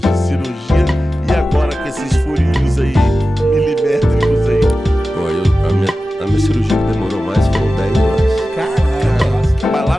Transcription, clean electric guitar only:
X:1
M:4/4
L:1/16
Q:"Swing 16ths" 1/4=72
K:Gdor
V:1 name="Clean electric guitar"
z6 z [Fd] [Ec] [CA] G [A,F]3 z2 | z16 | z16 |]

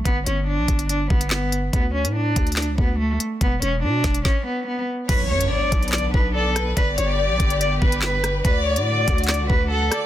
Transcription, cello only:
X:1
M:4/4
L:1/8
Q:1/4=143
K:Bm
V:1 name="Cello"
B, C D2 D B, B, z | B, C D2 D B, A, z | B, C D2 C B, B, z | B c d2 d B A z |
B c d2 d B B z | B c d2 d B A z |]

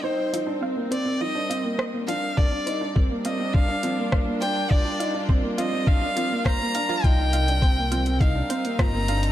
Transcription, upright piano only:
X:1
M:4/4
L:1/16
Q:1/4=103
K:Gphr
V:1 name="Upright piano"
E E E D C B, C C E D C B,2 B, D2 | D D E D C B, C C D D C B,2 B, D2 | D D E D C B, C C D D C B,2 B, D2 | E E E D C B, C C E D C B,2 B, D2 |]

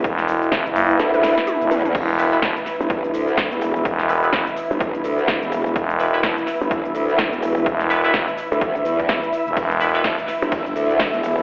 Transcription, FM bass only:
X:1
M:4/4
L:1/16
Q:"Swing 16ths" 1/4=126
K:Em
V:1 name="FM bass" clef=bass
E,,,4 E,,, F,,,3 z4 z E,,, z2 | E,,,4 E,,, z8 z3 | E,,,4 E,,, z8 z3 | E,,,4 E,,, z8 z3 |
E,,,4 E,,, z8 z2 E,,, | E,,,4 E,,, z8 z3 |]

